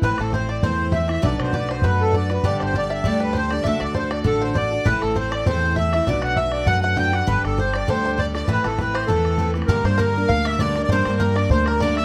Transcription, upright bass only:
X:1
M:4/4
L:1/16
Q:"Swing" 1/4=199
K:Ador
V:1 name="Upright bass" clef=bass
A,,, z A,,,6 E,,8 | B,,, z B,,,6 F,,8 | G,,, z G,,,6 D,,8 | D,, z D,,6 A,,,8 |
A,,, z A,,,6 E,,8 | B,,, z B,,,6 F,,8 | G,,, z G,,,6 D,,8 | A,,, z A,,,6 E,,8 |
[K:Gdor] G,,2 G,,6 D,,8 | G,,2 G,,6 D,,8 |]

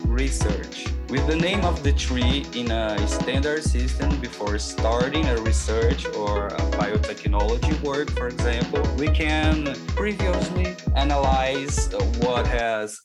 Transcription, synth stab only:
X:1
M:4/4
L:1/16
Q:"Swing 16ths" 1/4=133
K:C#m
V:1 name="Synth stab"
z3 [CEFAB] z6 [CEFAB]3 [CEFAc] [CDEGB] z | z3 [CDEGB] z6 [CDEGB] [CDEGB]3 z2 | z3 [CDFAB] z6 [CDFAB]3 [CDFAc] [CDFAB] z | z3 [CDEGB] z6 [CDEGB] [CDEGB]4- [CDEGB] |
z3 [CEFAB] z6 [CEFAB]3 [CEFAc] [CDEGB] z | z3 [CDEGB] z6 [CDEGB] [CDEGB]3 z2 | z3 [CDFAB] z8 z [CDFAB] [CDFAB] z |]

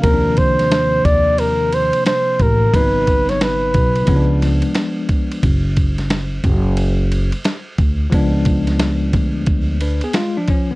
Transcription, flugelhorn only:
X:1
M:4/4
L:1/16
Q:"Swing 16ths" 1/4=89
K:C#m
V:1 name="Flugelhorn"
^A2 ^B4 =d2 A2 B2 B2 A2 | B3 c B6 z6 | z16 | z16 |]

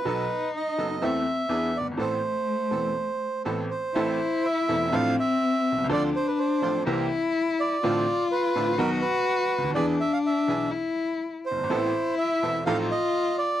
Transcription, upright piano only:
X:1
M:4/4
L:1/16
Q:1/4=124
K:Am
V:1 name="Upright piano" clef=bass
[B,,,B,,^F,B,^DA]2 z4 [^F,,,^F,,F,B,DA]2 [E,,E,A,CA]2 z2 [E,,E,B,=D^G]2 z/2 F,,,/2 =G,,,/2 ^G,,,/2 | [A,,,A,,E,B,CA]2 z4 [E,,,E,,E,B,CA]2 z4 [A,,,A,,E,B,CA]2 z2 | [A,,,A,,E,A,CA]2 z4 [E,,,E,,E,A,CA]2 [A,,,A,,F,CDA]2 z4 z/2 B,,,/2 C,,/2 ^C,,/2 | [D,,D,F,CDA]2 z4 [A,,,A,,F,CDA]2 [C,,C,E,_B,CG]2 z6 |
[A,,,A,,D,A,CF]2 z4 [A,,,A,,D,A,CF]2 [B,,,B,,^D,^F,B,^F]2 z4 z/2 ^C,,/2 =D,,/2 ^D,,/2 | [E,,E,B,D^G]2 z4 [B,,,B,,E,B,DG]2 z6 z/2 ^F,,,/2 =G,,,/2 ^G,,,/2 | [A,,,A,,E,B,CA]2 z4 [E,,,E,,E,B,CA]2 [A,,,A,,F,C_EA]2 z6 |]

